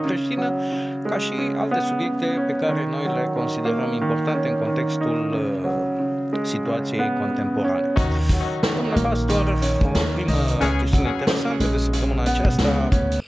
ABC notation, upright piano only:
X:1
M:4/4
L:1/8
Q:"Swing 16ths" 1/4=91
K:Dbmix
V:1 name="Upright piano" clef=bass
D, G, D, A, D, C D, D | E, G, E, B, E, D E, E | D, G, D, A, D, C D, D | E, G, E, B, E, D E, E |
D, G, D, A, D, C D, D |]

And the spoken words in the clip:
creștină, ca și alte subiecte pe care noi le considerăm importante în contextul uh, situației contemporane. Domnule pastor, o primă chestiune interesantă de săptămâna aceasta,